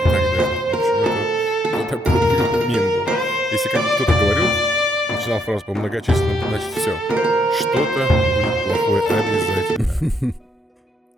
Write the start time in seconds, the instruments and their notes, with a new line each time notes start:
Already playing: qanun A#4 C5, violin C5
0.05 darbuka dum, frame drum
0.39 qanun C5, darbuka tek, frame drum
0.65 violin C5
0.73 violin A#4, qanun A#4
1.04 violin A4, qanun A4, darbuka tek, frame drum
1.65 qanun A4
1.73 darbuka tek, frame drum
2.06 qanun A#4, violin A#4, frame drum, darbuka dum
2.16 qanun A#4
2.22 qanun A#4
2.30 qanun A#4
2.38 qanun A#4, darbuka tek, frame drum
2.45 qanun A#4
2.54 qanun A#4
2.61 qanun A#4
2.74 violin A#4, qanun A#4
3.07 qanun C5, violin C5, darbuka tek, frame drum
3.75 qanun D5, violin D5, darbuka tek, frame drum
4.08 qanun D5, violin D5, darbuka dum, frame drum
4.42 darbuka tek, frame drum
5.09 darbuka tek, frame drum
5.44 darbuka ka
5.75 darbuka tek, frame drum
6.09 qanun G4, violin G4, darbuka dum, frame drum
6.42 darbuka tek, frame drum
6.74 violin A4, qanun A4
7.09 violin A#4, qanun A#4, darbuka tek, frame drum
7.17 qanun C5
7.24 qanun A#4
7.60 qanun A#4
7.73 violin C5, qanun C5, darbuka tek, frame drum
8.10 darbuka dum, frame drum
8.43 darbuka tek, frame drum
8.70 qanun A4, violin A#4
8.75 qanun A#4
9.06 violin A4
9.10 qanun A4, darbuka tek, frame drum
9.19 qanun A4
9.27 qanun A4
9.34 qanun A4
9.42 qanun A4
9.48 qanun A4
9.57 qanun A4
9.70 qanun A4